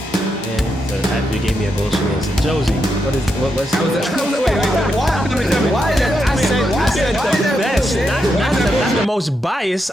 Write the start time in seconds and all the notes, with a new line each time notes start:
0.14 snare, ride
0.43 ride
0.58 C2, kick, ride
0.89 ride
1.04 snare, ride
1.32 ride
1.48 G1, kick, ride
1.77 G1, ride
1.92 D2, snare, ride
2.21 G1, ride
2.37 A#1, kick, ride
2.67 C2, kick, ride
2.82 G1, snare, ride
3.12 G1, ride
3.28 G1, kick, ride
3.58 ride
3.73 snare, ride
4.02 ride
4.18 ride
4.47 G1, kick, ride
4.63 snare, ride
4.92 ride
5.07 G1, kick, ride
5.36 G1, ride
5.51 D2, snare, ride
5.80 G1, ride
5.97 A#1, kick, ride
6.26 C2, kick, ride
6.41 G1, snare, ride
6.71 G1, ride
6.87 G1, kick, ride
7.18 ride
7.32 snare, ride
7.62 ride
7.77 C2, kick, ride
8.07 ride
8.22 snare
8.52 snare
8.59 snare
8.67 A#1 A#2 D3 F3 A#3 D4, kick, crash
8.96 A#2 D3 F3 A#3 D4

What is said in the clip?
Man, so actually gave me a bullshit answer. Jozy, what is what? What's how was that? Was that? Wait, wait, tell me. Why? Tell me, tell me. Why is that? I said, I said the best, not, not the, not the most biased.